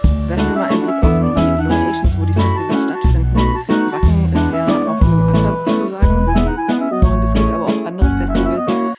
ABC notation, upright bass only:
X:1
M:3/4
L:1/8
Q:"Swing" 1/4=181
K:A
V:1 name="Upright bass" clef=bass
D,,4 z2 | E,,2 E,,4 | F,,4 z2 | B,,,4 z2 |
E,,4 z2 | A,,,4 z2 | [K:E] E,,,4 z2 | A,,,4 z2 |
F,,,4 z2 |]